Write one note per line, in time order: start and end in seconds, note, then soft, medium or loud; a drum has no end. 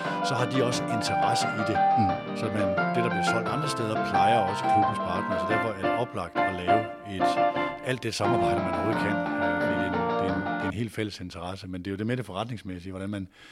0.04 0.70 G2 medium
0.04 0.25 F3 soft
0.04 0.25 B3 medium
0.04 0.20 D4 medium
0.04 0.25 D4 medium
0.04 0.21 G4 medium
0.04 0.21 B4 soft
0.04 0.38 B4 medium
0.04 0.20 F5 medium
0.04 pandeiro medium
0.04 shaker medium
0.04 surdo medium
0.22 0.37 G4 medium
0.22 0.38 B4 medium
0.22 0.37 F5 medium
0.22 pandeiro soft
0.22 shaker soft
0.38 0.51 F3 medium
0.38 0.51 B3 medium
0.38 0.51 D4 medium
0.38 0.54 D5 medium
0.38 muted cavaquinho stroke soft
0.38 pandeiro medium
0.38 shaker medium
0.54 1.01 F3 medium
0.54 1.01 B3 medium
0.54 1.01 D4 medium
0.54 0.97 D5 medium
0.54 muted cavaquinho stroke soft
0.54 pandeiro medium
0.54 shaker medium
0.72 1.38 D3 medium
0.72 0.88 D4 soft
0.72 0.89 G4 soft
0.72 0.89 B4 soft
0.72 0.88 F5 medium
0.72 pandeiro medium
0.72 shaker medium
0.72 surdo medium
0.90 1.23 G4 medium
0.90 1.22 B4 medium
0.90 1.21 F5 medium
0.90 pandeiro soft
0.90 shaker soft
1.01 1.28 F3 medium
1.01 1.07 A5 medium
1.01 pandeiro medium
1.01 shaker medium
1.06 1.28 B3 medium
1.06 1.28 D4 medium
1.06 1.41 G5 medium
1.22 1.40 G4 medium
1.22 1.39 B4 medium
1.22 1.39 F5 medium
1.22 pandeiro medium
1.22 shaker medium
1.40 2.05 D#3 medium
1.40 1.61 G3 medium
1.40 1.61 A#3 soft
1.40 1.61 D4 medium
1.40 1.57 D4 soft
1.40 1.57 G4 medium
1.40 1.57 D5 medium
1.40 1.57 D#5 medium
1.40 1.57 F5 medium
1.40 pandeiro medium
1.40 shaker medium
1.40 surdo medium
1.59 1.74 G4 medium
1.59 1.74 D5 medium
1.59 1.74 D#5 medium
1.59 1.75 F5 medium
1.59 pandeiro soft
1.59 shaker soft
1.73 2.20 G3 soft
1.73 2.20 A#3 soft
1.73 2.20 D4 medium
1.73 1.91 D4 medium
1.73 1.91 G4 medium
1.73 1.90 D5 medium
1.73 1.90 D#5 medium
1.73 2.10 G5 medium
1.73 pandeiro medium
1.90 2.25 G4 soft
1.90 2.24 D5 medium
1.90 2.24 D#5 medium
1.90 pandeiro medium
1.90 shaker medium
2.08 2.73 A#2 medium
2.08 2.79 D5 medium
2.08 pandeiro medium
2.08 shaker medium
2.08 surdo medium
2.26 2.72 G3 medium
2.26 2.72 A#3 medium
2.26 2.72 D4 medium
2.26 2.43 G4 medium
2.26 2.42 D5 medium
2.26 2.43 D#5 medium
2.26 pandeiro soft
2.26 shaker soft
2.43 2.59 D4 medium
2.43 2.59 G4 soft
2.43 2.57 D5 soft
2.43 2.58 D#5 medium
2.43 pandeiro medium
2.58 2.76 G4 medium
2.58 2.75 D5 medium
2.58 2.76 D#5 medium
2.58 pandeiro medium
2.58 shaker medium
2.77 3.42 F3 medium
2.77 3.23 C4 medium
2.77 2.93 E4 medium
2.77 3.23 A4 medium
2.77 2.94 A4 soft
2.77 2.94 C5 soft
2.77 3.09 F5 medium
2.77 2.94 F5 medium
2.77 pandeiro medium
2.77 shaker medium
2.77 surdo medium
2.95 3.09 A4 medium
2.95 3.09 C5 medium
2.95 3.10 F5 medium
2.95 pandeiro soft
2.95 shaker soft
3.10 3.27 G5 medium
3.10 muted cavaquinho stroke soft
3.10 pandeiro medium
3.26 3.56 C4 medium
3.26 3.57 E4 medium
3.26 3.57 A4 medium
3.26 3.32 F5 medium
3.26 muted cavaquinho stroke soft
3.26 pandeiro medium
3.26 shaker medium
3.45 4.10 C3 medium
3.45 3.61 E4 soft
3.45 3.61 A4 soft
3.45 3.62 C5 medium
3.45 4.16 E5 loud
3.45 3.62 F5 medium
3.45 pandeiro medium
3.45 shaker medium
3.45 surdo medium
3.63 3.91 C4 medium
3.63 3.92 E4 medium
3.63 3.92 A4 medium
3.63 3.96 A4 medium
3.63 3.95 C5 medium
3.63 pandeiro soft
3.63 shaker soft
3.79 pandeiro medium
3.79 shaker medium
3.94 4.58 G3 medium
3.94 4.59 A#3 medium
3.94 4.59 E4 medium
3.94 4.12 A4 medium
3.94 4.12 C5 medium
3.94 4.12 F5 medium
3.94 pandeiro medium
3.94 shaker medium
4.13 4.78 C3 medium
4.13 4.29 E4 medium
4.13 4.30 A#4 medium
4.13 4.30 C5 medium
4.13 4.30 E5 medium
4.13 4.46 G5 loud
4.13 pandeiro medium
4.13 shaker medium
4.13 surdo medium
4.31 4.46 A#4 soft
4.31 4.47 C5 medium
4.31 4.47 E5 medium
4.31 pandeiro soft
4.31 shaker soft
4.46 4.63 E4 medium
4.46 4.63 A#4 medium
4.46 4.62 C5 medium
4.46 4.61 E5 medium
4.46 4.63 A5 medium
4.46 pandeiro medium
4.46 shaker medium
4.62 5.10 G3 medium
4.62 5.10 A#3 medium
4.62 5.10 E4 medium
4.62 4.97 A#4 medium
4.62 4.97 C5 medium
4.62 4.96 E5 medium
4.62 4.82 G5 medium
4.62 pandeiro medium
4.62 shaker medium
4.82 5.47 G2 medium
4.82 5.51 C5 medium
4.82 pandeiro medium
4.82 shaker medium
4.82 surdo loud
4.99 5.14 A#4 medium
4.99 5.14 C5 medium
4.99 5.15 E5 medium
4.99 pandeiro soft
4.99 shaker soft
5.14 5.36 G3 medium
5.14 5.36 A#3 medium
5.14 5.31 E4 medium
5.14 5.36 E4 medium
5.14 5.31 A#4 soft
5.14 5.31 C5 soft
5.14 5.29 E5 medium
5.14 pandeiro medium
5.31 5.49 A#4 medium
5.31 5.48 C5 medium
5.31 5.48 E5 medium
5.31 pandeiro medium
5.31 shaker medium
5.50 5.61 C4 medium
5.50 5.61 D4 medium
5.50 5.61 F4 medium
5.50 5.61 C5 medium
5.50 5.61 D5 medium
5.50 5.61 F5 medium
5.50 5.61 A5 medium
5.50 surdo medium
5.82 5.94 C4 medium
5.82 5.94 D4 loud
5.82 5.94 F4 loud
5.82 5.95 C5 medium
5.82 5.94 D5 medium
5.82 5.95 D5 medium
5.82 5.95 F5 medium
5.82 5.95 A5 medium
5.82 surdo medium
6.35 6.46 C4 medium
6.35 6.46 D4 medium
6.35 6.46 F4 medium
6.35 6.47 C5 medium
6.35 6.47 D5 medium
6.35 6.48 D5 medium
6.35 6.47 F5 medium
6.35 6.48 F5 medium
6.35 6.48 A5 medium
6.35 surdo medium
6.67 6.79 C4 medium
6.67 6.79 D4 medium
6.67 6.79 F4 medium
6.67 6.79 C5 medium
6.67 6.79 D5 medium
6.67 6.80 D5 medium
6.67 6.79 F5 medium
6.67 6.80 F5 medium
6.67 6.80 A5 medium
6.67 surdo loud
7.19 7.31 C4 medium
7.19 7.31 D4 medium
7.19 7.31 F4 medium
7.19 7.32 C5 medium
7.19 7.32 D5 loud
7.19 7.32 D5 medium
7.19 7.31 F5 medium
7.19 7.32 F5 medium
7.19 7.32 A5 medium
7.19 surdo medium
7.36 7.48 C4 medium
7.36 7.48 D4 medium
7.36 7.48 F4 medium
7.36 7.48 C5 medium
7.36 7.48 D5 medium
7.36 7.48 F5 medium
7.36 7.48 A5 medium
7.36 surdo medium
7.54 7.66 C4 medium
7.54 7.66 D4 medium
7.54 7.66 F4 medium
7.54 7.66 C5 medium
7.54 7.66 D5 medium
7.54 7.67 D5 medium
7.54 7.66 F5 loud
7.54 7.67 F5 medium
7.54 7.67 A5 medium
7.54 surdo loud
8.23 8.88 A#2 medium
8.23 8.69 F3 soft
8.23 8.69 A3 soft
8.23 8.69 D4 medium
8.23 8.59 F4 loud
8.23 8.39 A4 medium
8.23 8.39 D5 soft
8.23 8.39 F5 medium
8.23 8.39 A#5 medium
8.23 pandeiro medium
8.23 tamborim medium
8.23 shaker medium
8.23 surdo medium
8.40 8.56 D5 medium
8.40 8.56 F5 medium
8.40 8.56 A#5 medium
8.40 pandeiro soft
8.40 shaker soft
8.56 8.95 E4 loud
8.56 muted cavaquinho stroke soft
8.56 pandeiro medium
8.56 tamborim medium
8.56 surdo medium
8.72 9.19 F3 medium
8.72 9.19 A3 medium
8.72 9.19 D4 medium
8.72 muted cavaquinho stroke soft
8.72 pandeiro medium
8.72 tamborim medium
8.72 shaker medium
8.91 9.56 F2 medium
8.91 9.25 D4 medium
8.91 9.07 A4 medium
8.91 9.08 D5 soft
8.91 9.08 F5 soft
8.91 9.08 A#5 medium
8.91 pandeiro medium
8.91 shaker medium
8.91 surdo loud
9.09 9.41 D5 soft
9.09 9.40 F5 medium
9.09 9.40 A#5 medium
9.09 pandeiro soft
9.09 shaker soft
9.25 9.54 F3 medium
9.25 9.54 A3 medium
9.25 9.54 D4 medium
9.25 9.96 D4 loud
9.25 pandeiro medium
9.25 tamborim medium
9.41 9.58 D5 medium
9.41 9.58 F5 medium
9.41 9.58 A#5 medium
9.41 pandeiro medium
9.41 shaker medium
9.59 10.25 A#2 medium
9.59 9.80 F3 medium
9.59 9.80 A3 soft
9.59 9.80 D4 medium
9.59 9.75 A4 soft
9.59 9.76 D5 soft
9.59 9.76 F5 medium
9.59 9.75 A#5 medium
9.59 pandeiro medium
9.59 shaker medium
9.59 surdo medium
9.76 9.91 D5 medium
9.76 9.92 F5 medium
9.76 9.92 A#5 medium
9.76 pandeiro soft
9.76 shaker soft
9.92 10.39 F3 medium
9.92 10.30 A#3 medium
9.92 10.40 D4 medium
9.92 10.09 A4 medium
9.92 10.09 D5 medium
9.92 10.09 F5 medium
9.92 10.08 A#5 medium
9.92 pandeiro medium
9.92 tamborim medium
9.92 shaker medium
10.09 10.44 D5 medium
10.09 10.43 F5 medium
10.09 10.43 A#5 medium
10.09 pandeiro medium
10.09 shaker medium
10.28 10.70 F2 medium
10.28 10.70 D4 loud
10.28 pandeiro medium
10.28 shaker medium
10.28 surdo loud
10.45 10.70 F3 medium
10.45 10.70 A3 medium
10.45 10.70 D4 medium
10.45 10.60 D5 medium
10.45 10.61 F5 medium
10.45 10.61 A#5 medium
10.45 pandeiro soft
10.45 tamborim medium
10.45 shaker soft
10.61 10.70 A4 medium
10.61 10.70 D5 soft
10.61 10.70 F5 medium
10.61 10.70 A#5 medium
10.61 pandeiro medium